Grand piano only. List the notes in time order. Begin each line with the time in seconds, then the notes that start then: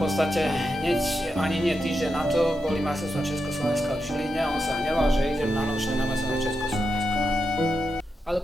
0.00 G2
0.44 B3
0.90 D4 D5
1.35 F#2
1.80 C4
2.23 D4 D5
2.69 G2
3.15 D3
3.63 B3 D4 D5
4.09 B3 D4 D5
4.55 B3
4.97 B3 D4 D5
5.42 A2
5.87 C4
6.29 G4 C5
6.72 G#2
7.15 D4
7.58 E4 B4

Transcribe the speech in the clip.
podstate hneď ani nie týždeň na to boli majstrovstvá Československa v Žiline a on sa hneval, že idem na nočné na majstrovstvá Československa. Ale